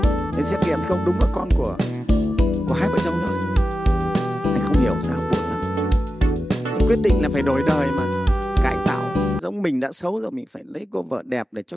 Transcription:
<<
  \new Staff \with { instrumentName = "Flugelhorn" } { \time 4/4 \key e \minor \tempo 4 = 102 a'8 a'2 r4. | r8 b'4. g'2 | a'8 a'2 r4. | r8 b'4. g'2 | }
  \new Staff \with { instrumentName = "Analog polysynth" } { \time 4/4 \key e \minor r1 | r1 | r4. r16 <d' fis' a'>16 r8 <d' fis' a'>16 r8 <d' fis' a'>8 r16 | r1 | }
  \new Staff \with { instrumentName = "FM electric piano" } { \time 4/4 \key e \minor <e a d' e' d''>4. r2 <a d' e' d''>8 | <e g d' e' b'>4. r2 <g d' e' b'>8 | <e a d' fis' b'>4. r2 <a d' fis' a'>8 | <e g d' fis' b'>4. r2 <g d' fis' b'>8 | }
  \new Staff \with { instrumentName = "Fretless electric bass" } { \clef bass \time 4/4 \key e \minor e,8 e,8 e,8 fis,8. r16 e,8 b,8 d,8 | e,8 e,8 e,8 fis,8. r16 e,8 b,8 d,8 | e,8 e,8 e,8 fis,8. r16 e,8 b,8 d,8 | e,8 e,8 e,8 fis,8. r16 e,8 b,8 d,8 | }
  \new DrumStaff \with { instrumentName = "Drums" } \drummode { \time 4/4 <hh bd>16 hh16 hh16 hh16 sn16 hh16 hh16 hh16 <hh bd>16 hh16 <hh bd>16 hh16 sn16 hh16 <hho bd>16 hh16 | <hh bd>16 hh16 hh16 hh16 sn16 hh16 hh16 hh16 <hh bd>16 hh16 <hh bd>16 hh16 sn16 hh16 hho16 hh16 | <hh bd>16 hh16 hh16 hh16 sn16 hh16 hh16 hh16 <hh bd>16 hh16 <hh bd>16 hh16 sn16 hh16 <hho bd>16 hh16 | <hh bd>16 hh16 hh16 hh16 sn16 hh16 hh16 hh16 <hh bd>16 hh16 <hh bd>16 hh16 sn16 hh16 hho16 hh16 | }
>>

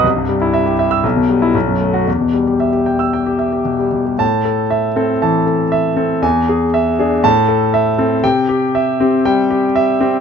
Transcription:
<<
  \new Staff \with { instrumentName = "Grand piano" } { \time 4/4 \key e \minor \tempo 4 = 119 << { r4. r16 e'''16 r8. e'16 r8. fis'16 | r4. r16 e'''8 r4. r16 | \key a \minor a''8. r2. r16 | gis''8. r4 r16 a''8. r4 r16 |
g''8. r2. r16 | } \\ { r1 | r1 | r8 a'8 e''8 a'8 a''8 a'8 e''8 a'8 | r8 gis'8 e''8 gis'8 r8 a'8 e''8 a'8 |
r8 g'8 e''8 g'8 g''8 g'8 e''8 g'8 | } >> }
  \new Staff \with { instrumentName = "Grand piano" } { \clef bass \time 4/4 \key e \minor c,16 g,16 g16 e'16 e''16 g'16 e''8 b,,16 b,16 g8 b,,16 fis,16 a8 | e,16 b,16 g16 g'16 e''16 g'16 g''8 g''16 g'16 e''16 g'16 b,16 g16 b,16 g16 | \key a \minor a,4. c'8 e8 r4 c'8 | e,4. d'8 a,4. c'8 |
c4. c'8 g8 r4 c'8 | }
>>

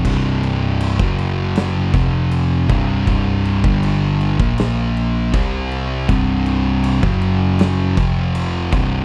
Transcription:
<<
  \new Staff \with { instrumentName = "Distorted electric guitar" } { \clef bass \time 4/4 \key f \minor \tempo 4 = 80 <c, g, c>4~ <c, g, c>16 <fis, cis fis>4~ <fis, cis fis>16 <f, c f>4 <c, g, c>8~ | <c, g, c>8. <g, d g>4 <bes, f bes>4~ <bes, f bes>16 <c g c'>4 | <c, g, c>4~ <c, g, c>16 <fis, cis fis>4~ <fis, cis fis>16 <f, c f>4 <c, g, c>8 | }
  \new Staff \with { instrumentName = "Distorted electric guitar" } { \clef bass \time 4/4 \key f \minor <c, g, c>4~ <c, g, c>16 <fis, cis fis>4~ <fis, cis fis>16 <f, c f>4 <c, g, c>8~ | <c, g, c>8. <g, d g>4 <bes, f bes>4~ <bes, f bes>16 <c g c'>4 | <c, g, c>4~ <c, g, c>16 <fis, cis fis>4~ <fis, cis fis>16 <f, c f>4 <c, g, c>8 | }
  \new Staff \with { instrumentName = "Picked electric bass" } { \clef bass \time 4/4 \key f \minor c,,4~ c,,16 fis,,4~ fis,,16 f,,4 c,,8~ | c,,8. g,,4 bes,,4~ bes,,16 c,4 | c,,4~ c,,16 fis,,4~ fis,,16 f,,4 c,,8 | }
  \new DrumStaff \with { instrumentName = "Drums" } \drummode { \time 4/4 <cymc bd>8 cymc8 cymc16 bd16 cymc8 <cymc sn>8 <cymc bd>8 cymc8 <cymc bd>8 | <cymc bd>8 cymc16 bd16 cymc8 cymc16 bd16 <cymc sn>8 cymc8 <cymc bd>8 cymc8 | <cymc bd>8 cymc8 cymc16 bd16 cymc8 <cymc sn>8 <cymc bd>8 cymc8 <cymc bd>8 | }
>>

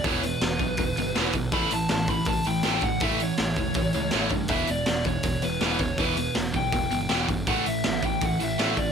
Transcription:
<<
  \new Staff \with { instrumentName = "Lead electric guitar" } { \time 4/4 \key e \dorian \tempo 4 = 161 cis''8 b'2. r8 | b''8 a''8 a''8 b''8 a''8 g''4 fis''8 | e''8 cis''2. r8 | e''8 d''4 cis''4 b'4 cis''8 |
b'4 r8 g''2 r8 | fis''8 e''8 e''8 g''8 fis''8 e''4 d''8 | }
  \new Staff \with { instrumentName = "Distorted electric guitar" } { \clef bass \time 4/4 \key e \dorian <e, b, e>8 <e, b,>8 <e, b,>8 <e, b,>8 <e, b,>8 <e, b,>8 <e, b, e>8 <e, b,>8 | <a, e a>8 <a, e>8 <a, e>8 <a, e>8 <a, e>8 <a, e>8 <a, e a>8 <a, e>8 | <a, e a>8 <a, e>8 <a, e>8 <a, e>8 <a, e>8 <a, e>8 <a, e a>8 <a, e>8 | <e, b, e>8 <e, b,>8 <e, b,>8 <e, b,>8 <e, b,>8 <e, b,>8 <e, b, e>8 <e, b,>8 |
<e, b, e>8 <e, b,>8 <e, b,>8 <e, b,>8 <e, b,>8 <e, b,>8 <e, b, e>8 <e, b,>8 | <a, e a>8 <a, e>8 <a, e>8 <a, e>8 <a, e>8 <a, e>8 <a, e a>8 <a, e>8 | }
  \new Staff \with { instrumentName = "Overdriven electric guitar" } { \clef bass \time 4/4 \key e \dorian <e, b, e>8 <e, b,>8 <e, b,>8 <e, b,>8 <e, b,>8 <e, b,>8 <e, b, e>8 <e, b,>8 | <a, e a>8 <a, e>8 <a, e>8 <a, e>8 <a, e>8 <a, e>8 <a, e a>8 <a, e>8 | <a, e a>8 <a, e>8 <a, e>8 <a, e>8 <a, e>8 <a, e>8 <a, e a>8 <a, e>8 | <e, b, e>8 <e, b,>8 <e, b,>8 <e, b,>8 <e, b,>8 <e, b,>8 <e, b, e>8 <e, b,>8 |
<e, b, e>8 <e, b,>8 <e, b,>8 <e, b,>8 <e, b,>8 <e, b,>8 <e, b, e>8 <e, b,>8 | <a, e a>8 <a, e>8 <a, e>8 <a, e>8 <a, e>8 <a, e>8 <a, e a>8 <a, e>8 | }
  \new Staff \with { instrumentName = "Picked electric bass" } { \clef bass \time 4/4 \key e \dorian e,,4 e,,8 b,,8 e,,8 g,,8 e,,8 b,,8 | a,,8 a,,8 a,,4 a,,8 a,,8 a,,8 a,,8 | a,,4 a,,8 e,,8 a,,8 cis,8 a,,8 g,8 | e,,8 e,,8 e,,4 e,,8 e,,8 e,,8 e,,8 |
e,,4 e,,8 b,,8 e,,8 g,,8 e,,8 g,,8 | a,,8 a,,8 a,,4 a,,8 a,,8 a,,8 a,,8 | }
  \new DrumStaff \with { instrumentName = "Drums" } \drummode { \time 4/4 <hho bd>8 hho8 <hho sn>8 <hho bd>8 <hho bd>8 hho8 <hho sn>8 <hho bd>8 | <hho bd>8 hho8 <hho sn>8 <hho bd>8 <hho bd>8 hho8 <hho sn>8 <hho bd>8 | <hho bd>8 hho8 <hho sn>8 <hho bd>8 <hho bd>8 hho8 <hho sn>8 <hho bd>8 | <hho bd>8 hho8 <hho sn>8 <hho bd>8 <hho bd>8 hho8 <hho sn>8 <hho bd>8 |
<hho bd>8 hho8 <hho sn>8 <hho bd>8 <hho bd>8 hho8 <hho sn>8 <hho bd>8 | <hho bd>8 hho8 <hho sn>8 <hho bd>8 <hho bd>8 hho8 <hho sn>8 <hho bd>8 | }
>>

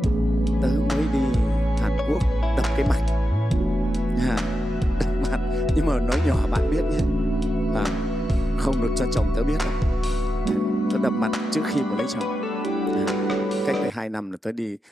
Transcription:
<<
  \new Staff \with { instrumentName = "Ambient pad" } { \time 4/4 \key a \major \tempo 4 = 69 << { gis''1 | fis'1 | <fis' cis'''>1 | <g b''>1 | } \\ { <b' cis''>1 | <b' e''>1~ | <b' e''>1 | <d' fis''>1 | } >> }
  \new Staff \with { instrumentName = "Clean electric guitar" } { \time 4/4 \key a \major r2 r16 cis''16 b'16 e'4~ e'16 | r1 | r1 | r4. r16 cis''16 b'16 a'16 g'16 fis'4~ fis'16 | }
  \new Staff \with { instrumentName = "Tine electric piano" } { \time 4/4 \key a \major r1 | r2. r16 <d' fis'>16 <fis' a'>16 <d' fis'>16~ | <d' fis'>16 r2. r8. | r2 r8 <e' g'>16 <fis' a'>16 <g' b'>16 <a' cis''>8 <b' d''>16 | }
  \new Staff \with { instrumentName = "Tine electric piano" } { \time 4/4 \key a \major <e a b cis' gis'>1 | <e a b d' f' fis'>1 | <e a cis' d' fis'>1 | <g a b d' fis'>1 | }
  \new Staff \with { instrumentName = "808-style bass" } { \clef bass \time 4/4 \key a \major a,,4. a,,4 a,,8. a,,8 a,16 | e,,4. e,,4 e,,8 e,16 e,,8. | d,,4. d,,4 d,,8. d,,8. | r1 | }
  \new DrumStaff \with { instrumentName = "Drums" } \drummode { \time 4/4 <hh bd>8 hh8 <hc hh>8 <hh bd>8 hh8 <hh bd>8 <hc hh>16 bd16 hh8 | <hh bd>8 hh8 <hc hh>8 <hh bd>8 hh8 <hh bd>8 <hc hh>16 bd16 <hh bd>8 | <hh bd>8 hh8 <hc hh>8 <hho bd>8 hh8 <hh bd>8 <hc hh>16 bd16 hho8 | hh8 hh8 <hc hh>8 hh8 hh8 hh8 <hc hh>16 ss16 hho16 ss16 | }
>>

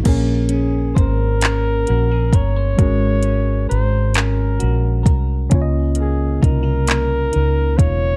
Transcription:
<<
  \new Staff \with { instrumentName = "Flugelhorn" } { \time 6/8 \key bes \minor \tempo 4. = 44 r8 aes'8 bes'4. des''8~ | des''4 c''8 bes'4 r8 | r8 aes'8 bes'4. des''8 | }
  \new Staff \with { instrumentName = "Tine electric piano" } { \time 6/8 \key bes \minor <bes des' aes' bes'>2. | <aes des' ges' bes'>2. | <bes des' f' des'' ees''>2. | }
  \new Staff \with { instrumentName = "Clean electric guitar" } { \time 6/8 \key bes \minor bes8 des'8 c''8 des'8 ges'16 aes'16 bes'16 c''16 | aes8 des'8 bes'8 des'8 ges'8 bes'8 | des8 bes8 ees'16 f'16 bes8 ees'8 f'8 | }
  \new Staff \with { instrumentName = "Fretless electric bass" } { \clef bass \time 6/8 \key bes \minor bes,,4 aes,,4 bes,,8 g,,8 | aes,,4 aes,,4 bes,,8 c,8 | des,4 c,4 des,8 fes,,8 | }
  \new DrumStaff \with { instrumentName = "Drums" } \drummode { \time 6/8 <cymc hh bd>8 hh8 <hh bd>8 <hc hh>8 hh8 <hh bd>8 | <hh bd>8 hh8 hh8 <hc hh>8 hh8 <hh bd>8 | <hh bd>8 hh8 <hh bd>8 <hc hh>8 hh8 <hh bd>8 | }
>>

